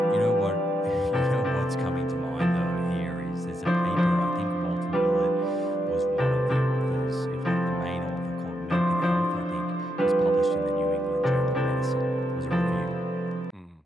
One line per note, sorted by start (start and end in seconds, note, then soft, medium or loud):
0.00 1.19 G3 medium
0.00 2.68 D4 medium
0.00 1.20 F4 medium
0.00 1.30 G4 loud
0.00 0.34 B4 loud
0.00 1.19 B4 medium
0.00 1.57 D5 medium
0.00 1.20 F5 medium
0.00 0.98 G5 medium
0.00 1.01 A5 medium
0.39 0.81 D5 medium
0.83 1.42 B4 medium
1.13 1.43 C3 medium
1.13 1.40 C4 medium
1.13 1.40 E4 medium
1.13 1.40 A4 medium
1.44 2.46 C3 medium
1.44 2.40 C4 medium
1.44 2.40 E4 medium
1.44 1.92 A4 medium
1.44 2.41 A4 medium
2.39 3.64 F3 medium
2.39 5.01 C4 medium
2.39 3.66 E4 medium
2.39 4.61 A4 medium
3.65 3.95 F3 medium
3.65 3.92 D4 medium
3.65 3.92 E4 medium
3.65 3.93 C5 loud
3.96 4.98 F3 medium
3.96 4.93 D4 medium
3.96 5.00 E4 medium
3.96 5.01 C5 loud
4.93 6.24 G3 medium
4.93 7.73 D4 medium
4.93 6.25 F4 medium
4.93 5.39 B4 loud
4.93 6.24 B4 medium
5.42 5.85 D5 medium
5.88 6.47 B4 medium
6.18 6.48 C3 medium
6.18 6.45 C4 medium
6.18 6.45 E4 medium
6.18 6.46 A4 medium
6.50 7.51 C3 medium
6.50 7.45 C4 medium
6.50 7.46 E4 medium
6.50 6.97 A4 medium
6.50 7.47 A4 medium
7.45 8.69 F3 medium
7.45 10.06 C4 medium
7.45 8.71 E4 medium
7.45 9.67 A4 medium
8.70 9.00 F3 medium
8.70 8.97 D4 medium
8.70 8.98 E4 medium
8.70 8.98 C5 loud
9.02 10.03 F3 medium
9.02 9.98 D4 medium
9.02 10.06 E4 medium
9.02 10.06 C5 loud
9.98 11.30 G3 medium
9.98 12.79 D4 medium
9.98 11.31 F4 medium
9.98 10.44 B4 loud
9.98 11.29 B4 medium
10.50 10.92 D5 medium
10.94 11.53 B4 medium
11.23 11.54 C3 medium
11.23 11.50 C4 medium
11.23 11.51 E4 medium
11.23 11.51 A4 medium
11.55 12.56 C3 medium
11.55 12.51 C4 medium
11.55 12.51 E4 medium
11.55 12.02 A4 medium
11.55 12.52 A4 medium
12.50 13.51 F3 medium
12.50 13.51 C4 medium
12.50 13.51 E4 medium
12.50 13.51 A4 medium